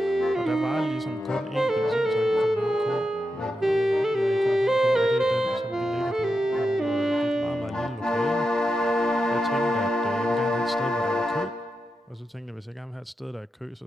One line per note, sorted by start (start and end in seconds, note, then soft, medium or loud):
0.00 0.32 F2 medium
0.00 0.37 G4 loud
0.19 0.32 A#3 medium
0.19 0.32 C4 medium
0.19 0.33 F4 medium
0.36 0.47 F4 medium
0.44 0.86 C3 medium
0.44 1.28 D#4 medium
0.72 0.85 G3 medium
0.72 0.85 C4 medium
0.72 0.85 D#4 medium
0.99 1.40 G2 medium
1.27 1.38 G3 medium
1.27 1.39 C4 medium
1.27 1.39 D#4 medium
1.51 1.92 D3 medium
1.51 1.71 C5 loud
1.69 1.91 A4 loud
1.81 1.92 F#3 medium
1.81 1.92 A3 medium
1.81 1.92 D4 medium
1.91 2.07 A#4 loud
2.04 2.44 A2 medium
2.04 2.55 A4 loud
2.32 2.44 F#3 medium
2.32 2.44 A3 medium
2.32 2.45 D4 medium
2.55 2.97 A#2 medium
2.55 3.35 G#4 medium
2.87 2.97 F3 medium
2.87 2.97 A#3 medium
2.87 2.98 D4 medium
3.09 3.50 F2 medium
3.38 3.49 F3 medium
3.38 3.49 A#3 medium
3.38 3.50 D4 medium
3.62 4.03 D#3 medium
3.62 4.06 G4 loud
3.91 4.03 G3 medium
3.91 4.02 A#3 medium
3.91 4.03 D#4 medium
4.04 4.17 A4 medium
4.15 4.55 A#2 medium
4.15 4.69 G4 loud
4.42 4.54 G3 medium
4.42 4.54 A#3 medium
4.42 4.55 D#4 medium
4.66 5.06 C3 medium
4.66 4.97 C5 loud
4.94 5.05 G3 medium
4.94 5.06 C4 medium
4.94 5.06 E4 medium
4.94 5.19 A#4 loud
5.20 5.59 G2 medium
5.20 5.57 C5 loud
5.45 5.57 G3 medium
5.45 5.57 C4 medium
5.45 5.57 E4 medium
5.70 6.10 F2 medium
5.70 6.13 F4 medium
5.99 6.10 A3 medium
5.99 6.11 C4 medium
5.99 6.11 F4 medium
6.12 6.25 A4 loud
6.22 6.64 C3 medium
6.22 6.82 G4 medium
6.51 6.64 A3 medium
6.51 6.64 C4 medium
6.51 6.64 F4 medium
6.78 7.23 A#2 medium
6.78 7.74 D4 loud
7.11 7.23 A#3 medium
7.11 7.23 D4 medium
7.11 7.23 F4 medium
7.38 7.87 F2 medium
7.72 7.86 A#3 medium
7.72 7.86 D4 medium
7.72 7.86 F4 medium
8.01 11.43 A#3 loud
8.01 11.44 A#3 medium
8.01 11.43 D4 medium
8.01 11.43 F4 loud